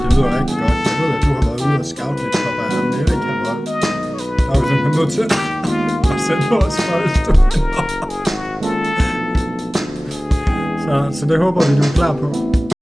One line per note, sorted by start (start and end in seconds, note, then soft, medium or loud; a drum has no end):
0.00 0.13 F#4 medium
0.09 0.81 E2 medium
0.09 1.16 E3 medium
0.09 1.16 G3 medium
0.09 1.17 B3 medium
0.09 1.17 D4 medium
0.09 0.48 G4 loud
0.09 1.18 F#5 medium
0.09 kick loud
0.09 closed hi-hat medium
0.31 closed hi-hat soft
0.47 1.55 A4 loud
0.47 closed hi-hat medium
0.68 kick medium
0.68 closed hi-hat soft
0.84 1.55 D2 medium
0.84 snare medium
0.84 closed hi-hat medium
1.21 kick medium
1.21 closed hi-hat medium
1.42 kick medium
1.42 closed hi-hat medium
1.58 1.94 E2 medium
1.58 1.76 G4 loud
1.58 closed hi-hat medium
1.96 2.31 C2 medium
1.96 3.04 B4 loud
1.96 closed hi-hat medium
2.17 closed hi-hat medium
2.32 2.68 B1 medium
2.32 snare loud
2.32 closed hi-hat medium
2.68 3.05 F#1 medium
2.68 2.97 E3 medium
2.68 2.97 G3 medium
2.68 2.98 B3 medium
2.68 2.98 D4 medium
2.68 2.99 F#4 medium
2.68 closed hi-hat medium
2.92 closed hi-hat medium
3.06 3.53 G#1 medium
3.06 4.13 D#3 medium
3.06 4.13 G#3 medium
3.06 4.13 A#3 medium
3.06 4.14 B3 medium
3.06 4.14 F#4 medium
3.06 3.62 A#4 loud
3.06 kick loud
3.06 closed hi-hat loud
3.44 closed hi-hat medium
3.66 4.15 D#5 loud
3.66 closed hi-hat medium
3.81 4.52 B1 medium
3.81 snare loud
3.81 closed hi-hat loud
4.03 closed hi-hat soft
4.14 4.21 C#5 medium
4.18 4.56 B4 medium
4.18 closed hi-hat medium
4.39 kick medium
4.39 closed hi-hat medium
4.53 4.90 C#2 medium
4.53 5.45 D#3 medium
4.53 5.46 G#3 medium
4.53 5.47 B3 medium
4.53 5.46 C#4 medium
4.53 5.47 F4 medium
4.53 5.01 B4 loud
4.53 kick loud
4.53 closed hi-hat medium
4.93 5.28 F2 medium
4.93 closed hi-hat medium
5.14 closed hi-hat soft
5.29 6.00 D#2 medium
5.29 5.69 G4 loud
5.29 snare loud
5.29 closed hi-hat loud
5.51 closed hi-hat soft
5.64 5.93 D#3 medium
5.64 5.93 G#3 medium
5.64 5.94 A#3 medium
5.64 5.94 B3 medium
5.64 6.05 F4 medium
5.64 5.95 F4 medium
5.64 closed hi-hat medium
5.88 closed hi-hat medium
6.01 6.74 F#1 medium
6.01 7.08 D#3 medium
6.01 7.09 G#3 medium
6.01 7.09 A#3 medium
6.01 7.10 C#4 medium
6.01 6.64 G#4 loud
6.01 kick loud
6.01 closed hi-hat medium
6.05 7.10 F#4 medium
6.24 closed hi-hat soft
6.41 closed hi-hat medium
6.61 7.35 D#4 loud
6.61 kick loud
6.61 closed hi-hat soft
6.77 7.48 G#1 medium
6.77 snare loud
6.77 closed hi-hat loud
7.14 kick loud
7.14 closed hi-hat medium
7.35 7.52 F#4 medium
7.35 kick medium
7.35 closed hi-hat soft
7.51 7.86 F1 medium
7.51 8.11 A#4 loud
7.51 closed hi-hat medium
7.72 closed hi-hat soft
7.89 8.27 F#1 medium
7.89 closed hi-hat medium
8.09 8.27 G#4 medium
8.09 closed hi-hat medium
8.25 8.74 G#1 medium
8.25 8.62 F#4 loud
8.25 snare loud
8.25 closed hi-hat medium
8.60 8.89 D#3 medium
8.60 8.90 G#3 medium
8.60 8.90 A#3 medium
8.60 8.91 C#4 medium
8.60 8.91 F4 medium
8.60 9.81 A4 loud
8.60 closed hi-hat medium
8.84 closed hi-hat soft
8.97 9.70 B1 medium
8.97 10.05 F3 medium
8.97 10.05 A3 medium
8.97 10.06 B3 medium
8.97 10.06 D4 medium
8.97 10.06 F4 medium
8.97 kick loud
8.97 closed hi-hat medium
9.35 kick medium
9.35 closed hi-hat medium
9.58 closed hi-hat soft
9.73 10.44 D2 medium
9.73 snare loud
9.73 closed hi-hat loud
9.95 closed hi-hat soft
10.11 11.18 G#4 medium
10.11 closed hi-hat medium
10.31 kick medium
10.31 closed hi-hat medium
10.46 11.18 E2 loud
10.46 11.38 E3 medium
10.46 10.55 G3 medium
10.46 11.39 C4 medium
10.46 11.39 D4 medium
10.46 11.40 G5 medium
10.46 kick medium
10.53 11.41 G#3 medium
11.22 11.61 C2 medium
11.56 11.94 G1 medium
11.56 11.85 E3 medium
11.56 11.86 G#3 medium
11.56 11.86 C4 medium
11.56 11.87 D4 medium
11.56 11.87 G#4 loud
11.56 snare loud
11.81 snare medium
11.94 12.67 A1 medium
11.94 12.23 E3 medium
11.94 12.23 A3 medium
11.94 12.24 B3 medium
11.94 12.24 C4 medium
11.94 12.25 G4 medium
11.94 kick loud
11.94 closed hi-hat medium
12.31 12.73 E3 medium
12.31 12.73 A3 medium
12.31 12.73 B3 medium
12.31 12.73 C4 medium
12.31 12.73 E4 medium
12.31 closed hi-hat medium
12.54 kick medium
12.54 closed hi-hat soft